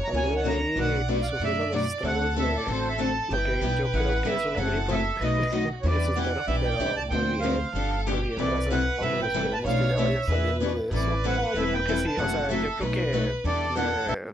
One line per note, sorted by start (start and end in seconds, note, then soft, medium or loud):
0.00 0.64 C#5 loud
0.04 0.09 A#5 loud
0.12 0.64 C#2 medium
0.12 0.33 C#3 medium
0.12 0.33 E3 medium
0.12 0.33 F#3 medium
0.12 0.33 A#3 medium
0.12 0.33 C#4 medium
0.12 0.33 E4 medium
0.12 0.34 F#4 medium
0.12 0.33 A#4 medium
0.17 0.34 G#5 loud
0.36 0.48 F#5 medium
0.44 0.55 C#3 medium
0.44 0.56 E3 medium
0.44 0.56 F#3 medium
0.44 0.56 A#3 medium
0.44 0.56 C#4 medium
0.44 0.56 E4 medium
0.44 0.56 F#4 medium
0.44 0.56 A#4 medium
0.48 0.79 A#5 medium
0.76 1.27 B1 medium
0.76 0.96 B2 medium
0.76 0.96 F#3 medium
0.76 0.96 A3 medium
0.76 0.96 D4 medium
0.76 0.97 F#4 medium
0.76 0.97 B4 medium
0.76 2.04 D5 loud
0.80 1.08 F#5 medium
1.08 1.19 B2 medium
1.08 1.19 F#3 medium
1.08 1.19 A3 medium
1.08 1.19 D4 medium
1.08 1.19 F#4 medium
1.08 1.19 B4 medium
1.23 1.27 F5 medium
1.32 1.43 F#5 medium
1.40 1.91 F#2 medium
1.40 1.60 B2 medium
1.40 1.60 F#3 medium
1.40 1.60 A3 medium
1.40 1.60 D4 medium
1.40 1.61 F#4 medium
1.40 1.61 B4 medium
1.44 1.72 E5 medium
1.72 1.83 B2 medium
1.72 1.83 F#3 medium
1.72 1.83 A3 medium
1.72 1.83 D4 medium
1.72 1.83 F#4 medium
1.72 1.83 B4 medium
1.72 2.03 D5 medium
2.03 2.54 D2 medium
2.03 2.24 D3 medium
2.03 2.24 A3 medium
2.03 2.24 C4 medium
2.03 2.24 F#4 medium
2.03 3.30 A4 loud
2.03 2.24 A4 medium
2.07 2.35 F#5 loud
2.36 2.46 D3 medium
2.36 2.47 A3 medium
2.36 2.47 C4 medium
2.36 2.47 F#4 medium
2.36 2.47 A4 medium
2.36 2.57 E5 medium
2.57 2.68 D5 medium
2.67 3.18 A1 medium
2.67 2.87 D3 medium
2.67 2.87 A3 medium
2.67 2.88 C4 medium
2.67 2.88 F#4 medium
2.67 2.88 A4 medium
2.71 2.88 C5 medium
2.89 3.00 E5 medium
2.99 3.10 D3 medium
2.99 3.10 A3 medium
2.99 3.10 C4 medium
2.99 3.10 F#4 medium
2.99 3.10 A4 medium
2.99 3.32 A5 medium
3.30 3.56 G1 medium
3.30 3.51 G3 medium
3.30 3.50 B3 medium
3.30 3.51 E4 medium
3.30 3.51 G4 medium
3.30 4.58 B4 loud
3.30 3.82 G5 loud
3.61 3.89 B1 medium
3.61 3.73 G3 medium
3.61 3.73 B3 medium
3.61 3.73 E4 medium
3.61 3.74 G4 medium
3.83 3.96 G5 medium
3.93 4.21 A1 medium
3.93 4.13 G3 medium
3.93 4.13 B3 medium
3.93 4.14 E4 medium
3.93 4.14 G4 medium
3.93 4.27 F#5 medium
4.25 4.52 G1 medium
4.25 4.36 G3 medium
4.25 4.36 B3 medium
4.25 4.36 E4 medium
4.25 4.36 G4 medium
4.25 4.59 E5 medium
4.57 5.08 F#1 medium
4.57 4.77 C3 medium
4.57 4.77 E3 medium
4.57 4.77 F#3 medium
4.57 4.77 A3 medium
4.57 4.77 C4 medium
4.57 4.77 E4 medium
4.57 4.78 F#4 medium
4.57 5.20 A4 loud
4.57 4.78 A4 medium
4.57 4.88 F#5 medium
4.88 5.00 C3 medium
4.88 5.00 E3 medium
4.88 5.00 F#3 medium
4.88 5.00 A3 medium
4.88 5.00 C4 medium
4.88 5.00 E4 loud
4.88 5.00 F#4 medium
4.88 5.00 A4 medium
4.88 5.23 E5 medium
5.20 5.71 B1 medium
5.20 5.41 B2 medium
5.20 5.41 F#3 medium
5.20 5.41 A3 medium
5.20 5.41 D#4 medium
5.20 5.41 F#4 medium
5.20 5.55 B4 medium
5.20 5.42 B4 medium
5.20 5.69 D#5 medium
5.52 5.63 B2 medium
5.52 5.63 F#3 medium
5.52 5.63 A3 medium
5.52 5.63 D#4 medium
5.52 5.64 F#4 medium
5.52 5.85 F#4 medium
5.52 5.64 B4 medium
5.82 6.35 E2 loud
5.82 6.03 E3 medium
5.82 6.04 G3 medium
5.82 6.04 D4 medium
5.82 6.04 E4 medium
5.82 6.04 B4 medium
5.82 6.15 B4 medium
5.82 5.86 C#5 medium
5.86 6.05 B3 medium
5.86 6.05 G4 medium
5.86 6.18 D5 medium
6.16 6.27 E3 medium
6.16 6.27 G3 medium
6.16 6.27 B3 medium
6.16 6.27 D4 medium
6.16 6.27 E4 medium
6.16 6.28 G4 loud
6.16 6.27 B4 loud
6.16 7.08 D5 loud
6.16 6.46 F#5 medium
6.47 6.75 B1 medium
6.47 6.67 E3 medium
6.47 6.67 G3 medium
6.47 6.68 B3 medium
6.47 6.68 D4 medium
6.47 6.68 E4 medium
6.47 6.68 G4 medium
6.47 6.68 B4 medium
6.47 6.56 E5 medium
6.65 6.95 G5 loud
6.79 7.06 C2 medium
6.79 6.90 E3 medium
6.79 6.91 G3 medium
6.79 6.90 B3 medium
6.79 6.90 D4 medium
6.79 6.91 E4 medium
6.79 6.91 G4 loud
6.79 6.91 B4 medium
6.96 7.03 A5 loud
7.10 7.62 D2 loud
7.10 7.31 D3 medium
7.10 7.32 F3 medium
7.10 7.31 A3 medium
7.10 7.32 C4 medium
7.10 7.32 D4 medium
7.10 7.31 F4 medium
7.10 7.32 A4 medium
7.10 7.71 C5 medium
7.10 7.40 G5 medium
7.40 7.53 D3 medium
7.40 7.54 F3 medium
7.40 7.54 A3 medium
7.40 7.54 C4 medium
7.40 7.54 D4 medium
7.40 7.54 A4 medium
7.40 8.01 F5 medium
7.44 7.54 F4 medium
7.73 8.25 G1 medium
7.73 7.94 D3 medium
7.73 7.94 F3 medium
7.73 7.94 B3 medium
7.73 7.95 D4 medium
7.73 7.95 G4 medium
7.73 8.08 A4 loud
8.07 8.17 D3 medium
8.07 8.18 F3 medium
8.07 8.18 B3 medium
8.07 8.18 D4 medium
8.07 8.39 G4 medium
8.07 8.17 G4 medium
8.37 8.88 C2 loud
8.37 8.58 C3 medium
8.37 8.58 E3 medium
8.37 8.58 G3 medium
8.37 8.58 C4 medium
8.37 8.58 E4 medium
8.37 8.58 A4 medium
8.37 9.66 B4 loud
8.37 8.69 D5 medium
8.70 8.81 C3 medium
8.70 8.81 E3 medium
8.70 8.81 G3 medium
8.70 8.81 C4 loud
8.70 8.81 E4 medium
8.70 8.81 A4 medium
8.70 9.03 F#5 loud
9.01 9.52 G1 medium
9.01 9.21 C3 medium
9.01 9.21 E3 medium
9.01 9.21 G3 medium
9.01 9.22 C4 medium
9.01 9.22 E4 medium
9.01 9.22 A4 medium
9.01 9.21 E5 medium
9.22 9.54 G5 loud
9.34 9.44 C3 medium
9.34 9.44 E3 medium
9.34 9.44 G3 medium
9.34 9.44 C4 medium
9.34 9.44 E4 loud
9.34 9.44 A4 loud
9.53 9.59 A5 loud
9.64 10.15 B1 loud
9.64 9.85 B2 medium
9.64 9.85 F3 medium
9.64 9.85 A3 medium
9.64 9.85 D4 medium
9.64 9.85 A4 medium
9.64 9.85 B4 medium
9.64 10.27 C#5 loud
9.64 9.95 F5 loud
9.96 10.07 B2 medium
9.96 10.07 F3 medium
9.96 10.08 A3 loud
9.96 10.08 D4 medium
9.96 10.08 A4 loud
9.96 10.08 B4 medium
9.96 10.57 E5 medium
10.27 10.78 E2 loud
10.27 10.48 E3 medium
10.27 10.48 B3 medium
10.27 10.48 D4 medium
10.27 10.48 G#4 medium
10.27 10.75 B4 medium
10.27 10.48 B4 medium
10.60 10.71 E3 medium
10.60 10.71 B3 medium
10.60 10.71 D4 medium
10.60 10.71 G#4 medium
10.60 10.71 B4 medium
10.91 11.42 A1 loud
10.91 11.11 E3 medium
10.91 11.11 G3 medium
10.91 11.11 C4 medium
10.91 11.12 E4 medium
10.91 11.12 A4 medium
10.91 12.20 B4 loud
10.95 11.26 D5 medium
11.24 11.34 E3 medium
11.24 11.34 G3 medium
11.24 11.34 C4 medium
11.24 11.34 E4 medium
11.24 11.34 A4 loud
11.24 11.57 F#5 medium
11.54 12.05 E1 medium
11.54 11.75 E3 medium
11.54 11.75 G3 medium
11.54 11.75 C4 medium
11.54 11.75 E4 medium
11.54 11.75 A4 medium
11.54 11.74 E5 medium
11.73 12.06 G5 loud
11.88 11.98 E3 medium
11.88 11.98 G3 medium
11.88 11.98 C4 medium
11.88 11.98 E4 medium
11.88 11.98 A4 medium
12.06 12.19 A5 loud
12.17 12.68 F#1 loud
12.17 12.38 C3 medium
12.17 12.38 E3 medium
12.17 12.37 F#3 medium
12.17 12.38 A3 medium
12.17 12.37 C4 medium
12.17 12.38 E4 medium
12.17 12.38 F#4 medium
12.17 12.83 A4 medium
12.17 12.38 A4 medium
12.17 12.47 F#5 loud
12.49 12.60 C3 medium
12.49 12.61 E3 loud
12.49 12.60 F#3 medium
12.49 12.61 A3 medium
12.49 12.60 C4 medium
12.49 12.60 E4 medium
12.49 12.61 F#4 loud
12.49 12.60 A4 medium
12.49 12.79 E5 medium
12.80 13.31 B1 medium
12.80 13.00 B2 medium
12.80 13.00 F#3 medium
12.80 13.01 A3 medium
12.80 13.01 D#4 medium
12.80 13.01 F#4 medium
12.80 13.47 B4 loud
12.80 13.01 B4 medium
13.13 13.23 B2 medium
13.13 13.23 F#3 medium
13.13 13.23 A3 medium
13.13 13.24 D#4 medium
13.13 13.24 F#4 medium
13.13 13.24 B4 medium
13.44 13.95 E2 medium
13.44 13.64 E3 medium
13.44 13.64 G3 medium
13.44 13.65 B3 medium
13.44 13.64 D4 medium
13.44 13.64 E4 medium
13.44 13.65 G4 medium
13.44 14.14 A4 loud
13.44 13.65 B4 medium
13.44 13.75 D5 loud
13.76 13.86 E3 loud
13.76 13.86 G3 medium
13.76 13.87 B3 loud
13.76 13.87 D4 medium
13.76 13.87 E4 loud
13.76 13.88 G4 medium
13.76 13.87 B4 medium
13.76 14.06 F#5 medium
14.06 14.14 B1 medium
14.06 14.14 E3 medium
14.06 14.14 G3 medium
14.06 14.14 B3 medium
14.06 14.14 D4 medium
14.06 14.14 E4 medium
14.06 14.14 B4 medium
14.06 14.14 E5 medium
14.10 14.14 G4 medium